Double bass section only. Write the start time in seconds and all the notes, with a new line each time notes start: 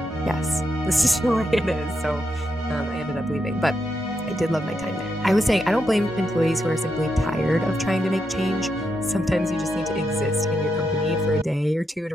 0.10 D#2
1.08 D#2
2.07 D#2
3.04 G#1
4.00 G#1
4.96 G#1
5.92 A#1
6.87 A#1
7.83 A#1
8.80 G#1
9.85 G#1
10.85 G#1